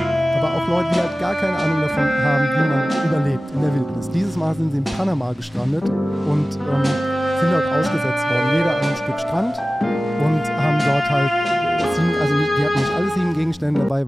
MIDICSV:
0, 0, Header, 1, 5, 480
1, 0, Start_track
1, 0, Tempo, 986842
1, 930, Time_signature, 4, 2, 24, 8
1, 6754, End_track
2, 0, Start_track
2, 0, Title_t, "Grand piano"
2, 0, Program_c, 0, 0
2, 0, Control_c, 0, 64, 127
2, 0, Note_on_c, 0, 53, 46
2, 0, Note_on_c, 0, 58, 41
2, 0, Note_on_c, 0, 60, 43
2, 0, Note_on_c, 0, 62, 42
2, 0, Note_on_c, 0, 69, 51
2, 926, Note_off_c, 0, 53, 0
2, 930, Note_off_c, 0, 58, 0
2, 933, Note_off_c, 0, 60, 0
2, 936, Note_off_c, 0, 62, 0
2, 937, Control_c, 0, 64, 0
2, 940, Note_off_c, 0, 69, 0
2, 1035, Control_c, 0, 64, 127
2, 1256, Note_on_c, 0, 54, 47
2, 1259, Note_on_c, 0, 60, 43
2, 1261, Note_on_c, 0, 62, 40
2, 1262, Note_on_c, 0, 69, 51
2, 1263, Note_on_c, 0, 63, 43
2, 1713, Note_off_c, 0, 60, 0
2, 1720, Note_on_c, 0, 60, 38
2, 1722, Note_off_c, 0, 62, 0
2, 1729, Note_on_c, 0, 62, 33
2, 1736, Note_on_c, 0, 66, 41
2, 2828, Note_on_c, 0, 55, 47
2, 2841, Note_on_c, 0, 58, 43
2, 2846, Note_off_c, 0, 60, 0
2, 2851, Note_off_c, 0, 54, 0
2, 2851, Note_off_c, 0, 62, 0
2, 2853, Note_on_c, 0, 60, 44
2, 2854, Note_off_c, 0, 63, 0
2, 2854, Note_off_c, 0, 69, 0
2, 2855, Note_off_c, 0, 66, 0
2, 2858, Control_c, 0, 64, 0
2, 2869, Note_on_c, 0, 65, 42
2, 2882, Note_on_c, 0, 69, 51
2, 2957, Control_c, 0, 64, 127
2, 4059, Note_on_c, 0, 70, 44
2, 4181, Note_on_c, 0, 72, 41
2, 4203, Note_off_c, 0, 70, 0
2, 4308, Note_on_c, 0, 74, 43
2, 4344, Note_off_c, 0, 72, 0
2, 4431, Note_on_c, 0, 76, 49
2, 4530, Note_off_c, 0, 74, 0
2, 4550, Note_on_c, 0, 77, 46
2, 4631, Note_off_c, 0, 76, 0
2, 4661, Note_on_c, 0, 79, 49
2, 4689, Note_off_c, 0, 77, 0
2, 4760, Note_off_c, 0, 55, 0
2, 4767, Note_off_c, 0, 58, 0
2, 4769, Note_on_c, 0, 56, 44
2, 4773, Note_off_c, 0, 60, 0
2, 4776, Note_on_c, 0, 58, 44
2, 4779, Note_off_c, 0, 65, 0
2, 4779, Control_c, 0, 64, 0
2, 4782, Note_on_c, 0, 62, 44
2, 4787, Note_off_c, 0, 69, 0
2, 4787, Note_on_c, 0, 65, 43
2, 4793, Note_on_c, 0, 70, 52
2, 4824, Note_off_c, 0, 79, 0
2, 4875, Control_c, 0, 64, 127
2, 5725, Note_off_c, 0, 58, 0
2, 5732, Note_on_c, 0, 58, 42
2, 5733, Note_off_c, 0, 62, 0
2, 5733, Note_on_c, 0, 60, 39
2, 5740, Note_on_c, 0, 62, 42
2, 5744, Note_on_c, 0, 68, 49
2, 6680, Note_off_c, 0, 58, 0
2, 6685, Note_on_c, 0, 55, 49
2, 6687, Note_on_c, 0, 58, 45
2, 6688, Note_off_c, 0, 56, 0
2, 6689, Note_off_c, 0, 60, 0
2, 6695, Note_off_c, 0, 62, 0
2, 6696, Note_on_c, 0, 60, 44
2, 6697, Note_off_c, 0, 65, 0
2, 6697, Note_off_c, 0, 68, 0
2, 6697, Control_c, 0, 64, 0
2, 6701, Note_off_c, 0, 70, 0
2, 6709, Note_on_c, 0, 70, 53
2, 6754, Note_off_c, 0, 55, 0
2, 6754, Note_off_c, 0, 58, 0
2, 6754, Note_off_c, 0, 60, 0
2, 6754, Note_off_c, 0, 70, 0
2, 6754, End_track
3, 0, Start_track
3, 0, Title_t, "Tenor saxophone"
3, 0, Program_c, 1, 66
3, 0, Note_on_c, 1, 64, 80
3, 474, Note_on_c, 1, 62, 83
3, 481, Note_off_c, 1, 64, 0
3, 959, Note_on_c, 1, 60, 78
3, 966, Note_off_c, 1, 62, 0
3, 1753, Note_off_c, 1, 60, 0
3, 3210, Note_on_c, 1, 60, 84
3, 3823, Note_on_c, 1, 62, 99
3, 3830, Note_off_c, 1, 60, 0
3, 4626, Note_off_c, 1, 62, 0
3, 4784, Note_on_c, 1, 65, 79
3, 5759, Note_on_c, 1, 68, 93
3, 5766, Note_off_c, 1, 65, 0
3, 6553, Note_off_c, 1, 68, 0
3, 6754, End_track
4, 0, Start_track
4, 0, Title_t, "Upright bass"
4, 0, Program_c, 2, 32
4, 0, Note_on_c, 2, 29, 67
4, 906, Note_off_c, 2, 29, 0
4, 925, Note_on_c, 2, 38, 79
4, 1548, Note_off_c, 2, 38, 0
4, 1564, Note_on_c, 2, 42, 57
4, 1716, Note_off_c, 2, 42, 0
4, 1729, Note_on_c, 2, 45, 51
4, 1879, Note_off_c, 2, 45, 0
4, 1889, Note_on_c, 2, 33, 67
4, 2681, Note_off_c, 2, 33, 0
4, 2699, Note_on_c, 2, 30, 63
4, 2841, Note_off_c, 2, 30, 0
4, 2847, Note_on_c, 2, 31, 72
4, 3790, Note_off_c, 2, 31, 0
4, 3811, Note_on_c, 2, 34, 68
4, 4752, Note_off_c, 2, 34, 0
4, 4770, Note_on_c, 2, 34, 73
4, 5710, Note_off_c, 2, 34, 0
4, 5731, Note_on_c, 2, 41, 68
4, 6671, Note_off_c, 2, 41, 0
4, 6692, Note_on_c, 2, 39, 78
4, 6754, Note_off_c, 2, 39, 0
4, 6754, End_track
5, 0, Start_track
5, 0, Title_t, "Drums"
5, 448, Note_on_c, 9, 25, 33
5, 448, Note_on_c, 9, 38, 44
5, 448, Note_on_c, 9, 44, 45
5, 497, Note_off_c, 9, 38, 0
5, 497, Note_off_c, 9, 44, 0
5, 768, Note_on_c, 9, 38, 23
5, 816, Note_off_c, 9, 38, 0
5, 929, Note_off_c, 9, 25, 0
5, 929, Note_on_c, 9, 25, 37
5, 1410, Note_off_c, 9, 25, 0
5, 1410, Note_on_c, 9, 25, 33
5, 1410, Note_on_c, 9, 38, 45
5, 1410, Note_on_c, 9, 44, 48
5, 1458, Note_off_c, 9, 38, 0
5, 1458, Note_off_c, 9, 44, 0
5, 1884, Note_off_c, 9, 25, 0
5, 1884, Note_on_c, 9, 25, 28
5, 2363, Note_off_c, 9, 25, 0
5, 2363, Note_on_c, 9, 25, 32
5, 2363, Note_on_c, 9, 38, 43
5, 2363, Note_on_c, 9, 44, 49
5, 2412, Note_off_c, 9, 38, 0
5, 2412, Note_off_c, 9, 44, 0
5, 2846, Note_off_c, 9, 25, 0
5, 2846, Note_on_c, 9, 25, 33
5, 3327, Note_off_c, 9, 25, 0
5, 3327, Note_on_c, 9, 25, 39
5, 3327, Note_on_c, 9, 38, 47
5, 3327, Note_on_c, 9, 44, 59
5, 3376, Note_off_c, 9, 38, 0
5, 3376, Note_off_c, 9, 44, 0
5, 3810, Note_off_c, 9, 25, 0
5, 3810, Note_on_c, 9, 25, 34
5, 3810, Note_on_c, 9, 38, 28
5, 3859, Note_off_c, 9, 38, 0
5, 4290, Note_off_c, 9, 25, 0
5, 4290, Note_on_c, 9, 25, 33
5, 4290, Note_on_c, 9, 38, 40
5, 4290, Note_on_c, 9, 44, 48
5, 4339, Note_off_c, 9, 38, 0
5, 4339, Note_off_c, 9, 44, 0
5, 4765, Note_off_c, 9, 25, 0
5, 4765, Note_on_c, 9, 25, 35
5, 5250, Note_off_c, 9, 25, 0
5, 5250, Note_on_c, 9, 25, 30
5, 5250, Note_on_c, 9, 38, 47
5, 5250, Note_on_c, 9, 44, 61
5, 5298, Note_off_c, 9, 38, 0
5, 5298, Note_off_c, 9, 44, 0
5, 5569, Note_on_c, 9, 38, 27
5, 5618, Note_off_c, 9, 38, 0
5, 5731, Note_off_c, 9, 25, 0
5, 5731, Note_on_c, 9, 25, 30
5, 5731, Note_on_c, 9, 38, 29
5, 5780, Note_off_c, 9, 38, 0
5, 6208, Note_off_c, 9, 25, 0
5, 6208, Note_on_c, 9, 25, 39
5, 6208, Note_on_c, 9, 38, 45
5, 6208, Note_on_c, 9, 44, 55
5, 6257, Note_off_c, 9, 38, 0
5, 6257, Note_off_c, 9, 44, 0
5, 6693, Note_off_c, 9, 25, 0
5, 6693, Note_on_c, 9, 25, 35
5, 6754, Note_off_c, 9, 25, 0
5, 6754, End_track
0, 0, End_of_file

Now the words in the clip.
Aber auch Leute, die halt gar keine Ahnung davon haben, wie man überlebt in der Wildnis. Dieses Mal sind sie in Panama gestrandet und ähm, sind dort ausgesetzt worden. Jeder an einem Stück Strand und haben dort halt äh, sieben, also nicht, die hatten nicht alle sieben Gegenstände dabei,